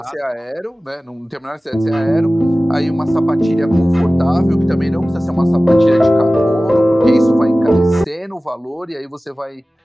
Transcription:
0, 0, Header, 1, 2, 480
1, 0, Start_track
1, 0, Key_signature, 0, "minor"
1, 0, Tempo, 677201
1, 1226, Time_signature, 3, 2, 24, 8
1, 1704, Tempo, 651466
1, 3624, Tempo, 671141
1, 5795, End_track
2, 0, Start_track
2, 0, Title_t, "Felt piano"
2, 0, Program_c, 0, 0
2, 1224, Note_on_c, 0, 45, 44
2, 1344, Control_c, 0, 64, 127
2, 1465, Note_on_c, 0, 52, 34
2, 1704, Note_on_c, 0, 60, 36
2, 2199, Note_on_c, 0, 64, 38
2, 2404, Note_off_c, 0, 52, 0
2, 2443, Note_on_c, 0, 57, 34
2, 2641, Note_off_c, 0, 45, 0
2, 2642, Note_off_c, 0, 60, 0
2, 2660, Note_off_c, 0, 64, 0
2, 2665, Note_on_c, 0, 41, 48
2, 2669, Note_off_c, 0, 57, 0
2, 2682, Control_c, 0, 64, 0
2, 2818, Control_c, 0, 64, 127
2, 2909, Note_on_c, 0, 48, 37
2, 3144, Note_on_c, 0, 55, 36
2, 3633, Note_on_c, 0, 60, 42
2, 3833, Note_off_c, 0, 48, 0
2, 3877, Note_on_c, 0, 53, 40
2, 4068, Note_off_c, 0, 41, 0
2, 4072, Note_off_c, 0, 55, 0
2, 4091, Note_off_c, 0, 60, 0
2, 4098, Note_on_c, 0, 72, 68
2, 4101, Note_off_c, 0, 53, 0
2, 4110, Control_c, 0, 64, 0
2, 4110, Note_on_c, 0, 64, 52
2, 4111, Note_on_c, 0, 45, 40
2, 4247, Control_c, 0, 64, 127
2, 4330, Note_off_c, 0, 64, 0
2, 4334, Note_on_c, 0, 76, 66
2, 4348, Note_off_c, 0, 72, 0
2, 4351, Note_on_c, 0, 67, 54
2, 4574, Note_off_c, 0, 67, 0
2, 4575, Note_on_c, 0, 74, 57
2, 4589, Note_off_c, 0, 76, 0
2, 4589, Note_on_c, 0, 69, 42
2, 4814, Note_off_c, 0, 69, 0
2, 4828, Note_on_c, 0, 72, 69
2, 4831, Note_off_c, 0, 74, 0
2, 4852, Note_on_c, 0, 64, 52
2, 5052, Note_on_c, 0, 71, 58
2, 5065, Note_off_c, 0, 64, 0
2, 5071, Note_on_c, 0, 57, 32
2, 5076, Note_off_c, 0, 72, 0
2, 5077, Note_on_c, 0, 64, 46
2, 5078, Note_on_c, 0, 59, 29
2, 5082, Note_on_c, 0, 60, 38
2, 5522, Note_off_c, 0, 64, 0
2, 5524, Note_off_c, 0, 45, 0
2, 5532, Note_on_c, 0, 69, 65
2, 5534, Note_off_c, 0, 57, 0
2, 5537, Note_off_c, 0, 59, 0
2, 5539, Note_off_c, 0, 60, 0
2, 5551, Note_on_c, 0, 60, 49
2, 5553, Note_off_c, 0, 71, 0
2, 5555, Control_c, 0, 64, 0
2, 5557, Note_on_c, 0, 41, 45
2, 5689, Control_c, 0, 64, 127
2, 5760, Note_off_c, 0, 69, 0
2, 5767, Note_on_c, 0, 67, 65
2, 5770, Note_off_c, 0, 60, 0
2, 5795, Note_off_c, 0, 41, 0
2, 5795, Note_off_c, 0, 67, 0
2, 5795, End_track
0, 0, End_of_file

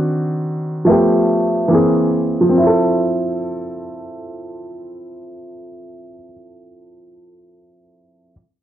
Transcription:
0, 0, Header, 1, 2, 480
1, 0, Start_track
1, 0, Key_signature, -1, "major"
1, 0, Tempo, 821918
1, 1476, Time_signature, 4, 2, 24, 8
1, 5036, End_track
2, 0, Start_track
2, 0, Title_t, "Upright piano"
2, 0, Program_c, 0, 0
2, 0, Control_c, 0, 64, 127
2, 0, Note_on_c, 0, 51, 67
2, 0, Note_on_c, 0, 60, 69
2, 0, Note_on_c, 0, 62, 65
2, 0, Note_on_c, 0, 66, 79
2, 481, Note_off_c, 0, 51, 0
2, 493, Note_off_c, 0, 60, 0
2, 495, Note_on_c, 0, 53, 67
2, 505, Note_on_c, 0, 57, 65
2, 506, Note_off_c, 0, 62, 0
2, 519, Note_off_c, 0, 66, 0
2, 520, Note_on_c, 0, 59, 61
2, 523, Control_c, 0, 64, 0
2, 532, Note_on_c, 0, 67, 73
2, 621, Control_c, 0, 64, 127
2, 982, Note_on_c, 0, 52, 67
2, 986, Note_off_c, 0, 53, 0
2, 991, Note_off_c, 0, 57, 0
2, 993, Note_on_c, 0, 58, 58
2, 998, Note_off_c, 0, 59, 0
2, 1004, Note_off_c, 0, 67, 0
2, 1005, Control_c, 0, 64, 0
2, 1006, Note_on_c, 0, 60, 56
2, 1018, Note_on_c, 0, 68, 72
2, 1098, Control_c, 0, 64, 127
2, 1406, Note_on_c, 0, 53, 68
2, 1448, Note_off_c, 0, 60, 0
2, 1457, Note_on_c, 0, 60, 62
2, 1469, Note_off_c, 0, 52, 0
2, 1475, Note_off_c, 0, 58, 0
2, 1483, Control_c, 0, 64, 0
2, 1488, Note_off_c, 0, 68, 0
2, 1506, Note_on_c, 0, 64, 62
2, 1557, Note_on_c, 0, 69, 80
2, 1583, Control_c, 0, 64, 127
2, 3540, Note_off_c, 0, 53, 0
2, 3591, Note_off_c, 0, 60, 0
2, 3641, Note_off_c, 0, 64, 0
2, 3691, Note_off_c, 0, 69, 0
2, 4864, Control_c, 0, 64, 0
2, 5036, End_track
0, 0, End_of_file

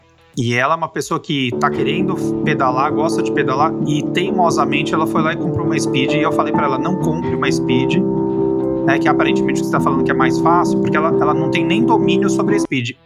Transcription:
0, 0, Header, 1, 2, 480
1, 0, Start_track
1, 0, Tempo, 912548
1, 799, Time_signature, 6, 3, 24, 8
1, 6655, End_track
2, 0, Start_track
2, 0, Title_t, "Upright piano"
2, 0, Program_c, 0, 0
2, 799, Note_on_c, 0, 38, 35
2, 894, Control_c, 0, 64, 127
2, 923, Note_on_c, 0, 45, 29
2, 1044, Note_on_c, 0, 50, 33
2, 1154, Note_off_c, 0, 45, 0
2, 1162, Note_on_c, 0, 45, 30
2, 1281, Note_on_c, 0, 53, 30
2, 1394, Note_off_c, 0, 50, 0
2, 1401, Note_on_c, 0, 50, 30
2, 1513, Note_off_c, 0, 45, 0
2, 1521, Note_on_c, 0, 45, 39
2, 1641, Note_on_c, 0, 69, 31
2, 1752, Note_off_c, 0, 50, 0
2, 1760, Note_on_c, 0, 50, 32
2, 1874, Note_off_c, 0, 45, 0
2, 1882, Note_on_c, 0, 45, 28
2, 1992, Note_off_c, 0, 53, 0
2, 2000, Note_on_c, 0, 53, 29
2, 2108, Note_off_c, 0, 50, 0
2, 2116, Note_on_c, 0, 50, 28
2, 2218, Note_off_c, 0, 38, 0
2, 2241, Note_on_c, 0, 38, 39
2, 2353, Note_off_c, 0, 45, 0
2, 2361, Note_on_c, 0, 45, 31
2, 2473, Note_off_c, 0, 50, 0
2, 2481, Note_on_c, 0, 50, 32
2, 2579, Note_off_c, 0, 69, 0
2, 2592, Note_off_c, 0, 45, 0
2, 2600, Note_on_c, 0, 45, 33
2, 2712, Note_off_c, 0, 53, 0
2, 2720, Note_on_c, 0, 53, 36
2, 2831, Note_off_c, 0, 50, 0
2, 2839, Note_on_c, 0, 50, 32
2, 2955, Note_off_c, 0, 45, 0
2, 2963, Note_on_c, 0, 45, 44
2, 3083, Note_on_c, 0, 69, 29
2, 3190, Note_off_c, 0, 50, 0
2, 3198, Note_on_c, 0, 50, 33
2, 3199, Note_on_c, 0, 74, 44
2, 3310, Note_off_c, 0, 45, 0
2, 3318, Note_on_c, 0, 45, 32
2, 3422, Note_off_c, 0, 74, 0
2, 3432, Note_off_c, 0, 53, 0
2, 3439, Note_on_c, 0, 81, 40
2, 3440, Note_on_c, 0, 53, 33
2, 3555, Note_off_c, 0, 50, 0
2, 3563, Note_on_c, 0, 50, 28
2, 3659, Note_off_c, 0, 38, 0
2, 3662, Note_off_c, 0, 81, 0
2, 3663, Note_off_c, 0, 69, 0
2, 3667, Note_off_c, 0, 45, 0
2, 3672, Note_off_c, 0, 53, 0
2, 3677, Note_off_c, 0, 50, 0
2, 3683, Note_on_c, 0, 40, 42
2, 3686, Control_c, 0, 64, 0
2, 3788, Control_c, 0, 64, 127
2, 3800, Note_on_c, 0, 48, 34
2, 3923, Note_on_c, 0, 52, 38
2, 4032, Note_off_c, 0, 48, 0
2, 4040, Note_on_c, 0, 48, 35
2, 4163, Note_on_c, 0, 55, 33
2, 4273, Note_off_c, 0, 52, 0
2, 4281, Note_on_c, 0, 52, 32
2, 4395, Note_off_c, 0, 48, 0
2, 4403, Note_on_c, 0, 48, 42
2, 4524, Note_on_c, 0, 72, 33
2, 4637, Note_off_c, 0, 52, 0
2, 4644, Note_on_c, 0, 52, 35
2, 4756, Note_off_c, 0, 48, 0
2, 4764, Note_on_c, 0, 48, 32
2, 4874, Note_off_c, 0, 55, 0
2, 4882, Note_on_c, 0, 55, 32
2, 4995, Note_off_c, 0, 52, 0
2, 5003, Note_on_c, 0, 52, 32
2, 5099, Note_off_c, 0, 40, 0
2, 5124, Note_on_c, 0, 40, 40
2, 5234, Note_off_c, 0, 48, 0
2, 5242, Note_on_c, 0, 48, 34
2, 5353, Note_off_c, 0, 52, 0
2, 5361, Note_on_c, 0, 52, 37
2, 5460, Note_off_c, 0, 72, 0
2, 5473, Note_off_c, 0, 48, 0
2, 5481, Note_on_c, 0, 48, 35
2, 5596, Note_off_c, 0, 55, 0
2, 5604, Note_on_c, 0, 55, 36
2, 5714, Note_off_c, 0, 52, 0
2, 5722, Note_on_c, 0, 52, 33
2, 5831, Note_off_c, 0, 48, 0
2, 5839, Note_on_c, 0, 48, 46
2, 5957, Note_on_c, 0, 72, 35
2, 6072, Note_off_c, 0, 52, 0
2, 6080, Note_on_c, 0, 52, 34
2, 6193, Note_off_c, 0, 48, 0
2, 6201, Note_on_c, 0, 48, 34
2, 6309, Note_off_c, 0, 55, 0
2, 6317, Note_on_c, 0, 55, 37
2, 6429, Note_off_c, 0, 52, 0
2, 6437, Note_on_c, 0, 52, 33
2, 6539, Note_off_c, 0, 40, 0
2, 6539, Note_off_c, 0, 72, 0
2, 6548, Note_off_c, 0, 48, 0
2, 6550, Note_off_c, 0, 55, 0
2, 6553, Note_off_c, 0, 52, 0
2, 6558, Note_on_c, 0, 53, 37
2, 6560, Note_on_c, 0, 60, 34
2, 6563, Note_on_c, 0, 64, 41
2, 6564, Control_c, 0, 64, 0
2, 6641, Control_c, 0, 64, 127
2, 6655, Note_off_c, 0, 53, 0
2, 6655, Note_off_c, 0, 60, 0
2, 6655, Note_off_c, 0, 64, 0
2, 6655, End_track
0, 0, End_of_file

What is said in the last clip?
E ela é uma pessoa que tá querendo pedalar, gosta de pedalar, e teimosamente ela foi lá e comprou uma Speed. E eu falei para ela: não compre uma Speed, né, que aparentemente você está falando que é mais fácil, porque ela, ela não tem nem domínio sobre a Speed.